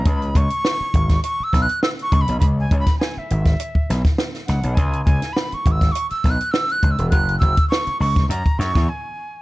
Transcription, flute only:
\new Staff \with { instrumentName = "Flute" } { \time 4/4 \key cis \dorian \tempo 4 = 102 b''8 cis'''4. \tuplet 3/2 { cis'''8 e'''8 fis'''8 e'''8 cis'''8 b''8 } | \tuplet 3/2 { b''8 gis''8 b''8 gis''8 e''4~ } e''4 r8 fis''8 | gis''8 gis''8 \tuplet 3/2 { b''8 cis'''8 e'''8 cis'''8 e'''8 fis'''8 e'''8 fis'''8 e'''8 } | fis'''8 e'''8 cis'''8 cis'''8 ais''8 cis'''8 gis''4 | }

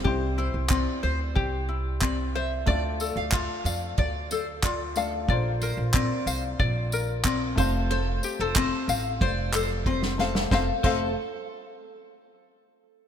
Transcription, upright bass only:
\new Staff \with { instrumentName = "Upright bass" } { \clef bass \time 4/4 \key f \major \tempo 4 = 92 c,8. c,8 r16 d,8 c,2 | d,8. d,8 r16 f,8 d,2 | bes,,8. bes,,8 r16 c,8 bes,,4. f,,8~ | f,,8 r16 f,,8 r16 a,,8 f,,2 |
f,,16 r16 f,,8 r2. | }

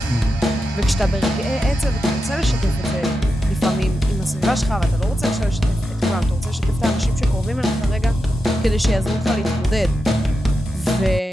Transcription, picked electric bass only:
\new Staff \with { instrumentName = "Picked electric bass" } { \clef bass \time 4/4 \key fis \minor \tempo 4 = 150 d,8 d,8 d,8 d,8 fis,8 d,8 d,8 d,8 | d,8 d,8 d,8 d,8 b,8 d,8 d,8 d,8 | d,8 d,8 d,8 d,8 d,8 d,8 b,,8 d,8 | a,,8 a,,8 a,,8 a,,8 a,,8 a,,8 fis,,8 e,,8 |
e,,8 e,,8 e,,8 e,,8 e,,8 e,,8 d,8 e,,8 | e,,8 e,,8 e,,8 e,,8 e,,8 e,,8 d,8 e,,8 | d,8 d,8 d,8 d,8 d,8 d,8 b,,8 gis,,8 | }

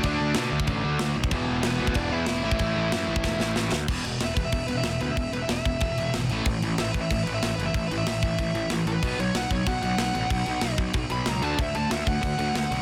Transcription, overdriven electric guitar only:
\new Staff \with { instrumentName = "Overdriven electric guitar" } { \time 4/4 \key a \major \tempo 4 = 187 <d' d''>4 r2. | r4 <b b'>4 <d' d''>8 <e' e''>4 <e' e''>8~ | <e' e''>2. r4 | r4 \tuplet 3/2 { e''8 b'8 e''8 e''8 b'8 e''8 e''8 b'8 e''8 } |
\tuplet 3/2 { e''8 b'8 e''8 } e''2 r4 | r4 \tuplet 3/2 { e''8 b'8 e''8 e''8 b'8 e''8 e''8 b'8 e''8 } | \tuplet 3/2 { e''8 b'8 e''8 } e''2 r8 b'8~ | b'8 cis''8 fis''8 cis''8 fis''8 fis''4.~ |
fis''4. r4 b''8 ais''8 a''8 | e''8 a''8 e''8 fis''2~ fis''8 | }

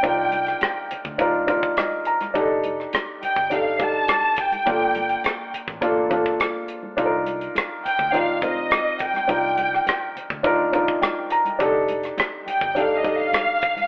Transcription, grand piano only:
\new Staff \with { instrumentName = "Grand piano" } { \time 4/4 \key c \dorian \tempo 4 = 104 << { r2. ees''8 bes''8 | r1 | r1 | r1 |
r2 r8 ees''8 g''8 bes''8 | r1 | } \\ { <d' ees' f' bes'>4. r8 <d' ees' f' bes'>8 <d' ees' f' bes'>4 r8 | <d' ees' g' a'>4. r8 <d' ees' g' a'>8 <d' ees' g' a'>4 r8 | <bes d' f' a'>4. r8 <bes d' f' a'>8 <bes d' f' a'>4 r8 | <d' ees' f' a' bes'>4. r8 <d' ees' f' bes'>8 <c' ees' f' bes'>4 r8 |
<d' ees' f' bes'>4. r8 <d' ees' f' bes'>8 <d' ees' f' bes'>4 r8 | <d' ees' g' a'>4. r8 <d' ees' g' a'>8 <d' ees' g' a'>4 r8 | } >> }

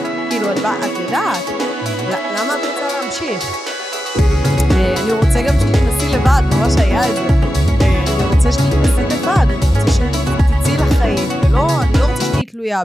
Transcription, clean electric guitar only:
\new Staff \with { instrumentName = "Clean electric guitar" } { \time 4/4 \key cis \minor \tempo 4 = 116 cis'16 cis'16 cis'16 cis'16 cis'16 b16 e'16 fis'16 cis'16 cis'16 cis'16 cis'16 cis'16 b16 e'16 fis'16 | cis'16 cis'16 cis'16 cis'16 cis'16 b16 e'16 fis'16 cis'16 cis'16 cis'16 cis'16 cis'16 b16 e'16 fis'16 | cis'16 cis'16 cis'16 cis'16 cis'16 b16 e'16 fis'16 cis'16 cis'16 cis'16 cis'16 cis'16 b16 e'16 fis'16 | cis'16 cis'16 cis'16 cis'16 cis'16 b16 e'16 fis'16 cis'16 cis'16 cis'16 cis'16 cis'16 b16 e'16 fis'16 |
cis'16 cis'16 cis'16 cis'16 cis'16 b16 e'16 fis'16 cis'16 cis'16 cis'16 cis'16 cis'16 b16 e'16 fis'16 | cis'16 cis'16 cis'16 cis'16 cis'16 b16 e'16 fis'16 cis'16 cis'16 cis'16 cis'16 cis'16 b16 e'16 fis'16 | }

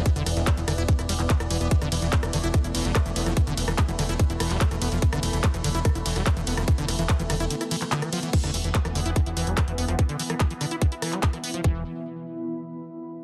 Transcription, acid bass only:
\new Staff \with { instrumentName = "Acid bass" } { \clef bass \time 4/4 \key e \minor \tempo 4 = 145 e16 d16 e16 e16 g16 e16 d16 e'16 d16 e'16 g16 e16 e16 e'16 e16 b16 | e16 d16 e16 e16 g16 e16 d16 e'16 d16 e'16 e16 g16 g16 e16 b16 f16 | e16 d16 e16 e16 g16 e16 d16 e'16 d16 e'16 e16 g16 g16 e16 b16 f16 | e16 d16 e16 e16 g16 e16 d16 e'16 d16 e'16 e16 g16 g16 e16 b16 f16 |
e16 d16 e16 e16 g16 e16 d16 e'16 d16 e'16 e16 e16 d16 e16 f16 e16 | e16 d16 e16 e16 g16 e16 d16 e'16 d16 e'16 e16 g16 g16 e16 b16 f16 | e16 d16 e16 e16 g16 e16 d16 e'16 d16 e'16 e16 g16 r16 e16 b16 f16 | e8 r2. r8 | }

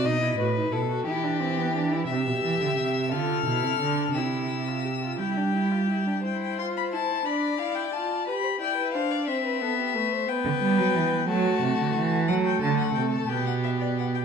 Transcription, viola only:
\new Staff \with { instrumentName = "Viola" } { \time 6/8 \key e \minor \tempo 4. = 59 dis'16 e'16 fis'16 dis'16 e'16 fis'16 e'16 d'16 c'16 b16 d'16 e'16 | \key c \major g'4. f'8 e'8 d'8 | e'8. f'16 g'16 f'16 e'16 d'16 e'16 f'16 e'16 d'16 | e'8 f'8 e'8 d'8 e'8 f'8 |
g'8 e'8 d'8 c'8 b8 a8 | b4. a4. | a4. b4. | }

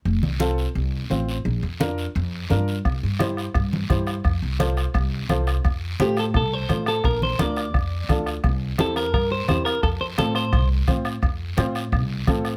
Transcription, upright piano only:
\new Staff \with { instrumentName = "Upright piano" } { \time 4/4 \key f \major \tempo 4 = 172 r4 <c' f' a'>8 r4. <c' f' c''>8 r8 | r4 <d' f' bes'>8 r4. <d' f' bes'>8 r8 | r4 <e' g' c''>8 r4. <e' g' c''>8 r8 | r4 <f' a' c''>8 r4. <f' a' c''>8 r8 |
r4 <f' a' c''>8 r4. <f' a' c''>8 r8 | r4 <d' f' bes'>8 r4. <d' f' a'>8 r8 | r4 <c' e' g'>8 r4. <c' e' g'>8 r8 | r4 <c' f' a'>8 r4. <c' f' c''>8 r8 |
r4 <c' f' c''>8 r4. <c' f' a'>8 r8 | }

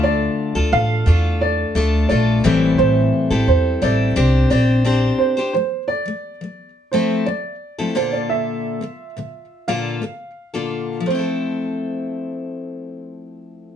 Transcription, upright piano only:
\new Staff \with { instrumentName = "Upright piano" } { \time 4/4 \key f \major \tempo 4 = 87 d''4 f''4 d''4 d''4 | c''4 c''8 d''4 d''4 c''8 | c''8 d''4. c''8 d''4 c''16 d''16 | e''2 f''4. r8 |
c''1 | }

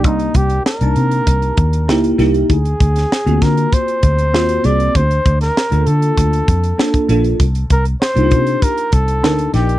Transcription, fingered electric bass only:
\new Staff \with { instrumentName = "Fingered electric bass" } { \clef bass \time 4/4 \key c \dorian \tempo 4 = 98 c,8 c,8 r16 c,16 c8 c,8 ees,8 cis,8 c,8 | d,8 d,8 r16 d,16 d8 r8 d,8 ees,8 c,8 | d,8 d,8 r16 d,16 d8 d,8 f,8 r8 bes,,8 | c,8 c,8 r16 c,16 c8 r8 c,8 d,8 bes,,8 | }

